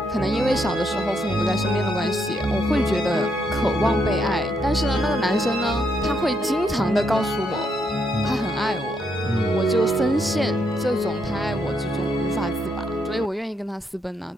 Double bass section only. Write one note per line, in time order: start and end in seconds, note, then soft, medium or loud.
0.15 0.46 C#2 medium
1.27 1.58 G#1 medium
2.38 2.68 C#2 medium
3.48 3.78 C#2 medium
4.58 4.88 C2 medium
5.67 5.97 C2 medium
6.78 7.08 C#2 medium
7.88 8.18 C#2 medium
8.99 10.07 F#1 medium
10.11 10.87 G#1 soft
10.88 11.25 G#1 soft
11.26 13.25 C#2 soft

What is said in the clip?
可能因为小的时候父母不在身边的关系，我会觉得渴望被爱。但是呢，那个男生呢，他会经常的告诉我，嗯他很爱我，嗯，我就深陷这种他爱我之中无法自拔，所以我愿意跟他私奔呢。